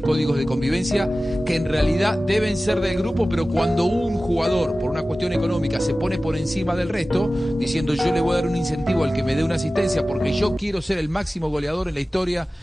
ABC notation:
X:1
M:4/4
L:1/8
Q:"Swing 16ths" 1/4=68
K:Blyd
V:1 name="Tine electric piano"
[CA]2 [Fd]2 [F=d]2 [Ec]2 | [Ge]2 [Fd]2 [=Ec] [DB]2 z | [CA]2 [Af]2 [=G=e]2 [F=d] [F^d] |]
V:2 name="Tine electric piano" clef=bass
[B,,D,A,]4 [=G,,F,B,] z2 [F,,E,A,] | z4 [=A,,G,C] z3 | [B,,D,A,]3 z [=G,,=G,B,]3 [F,,F,A,] |]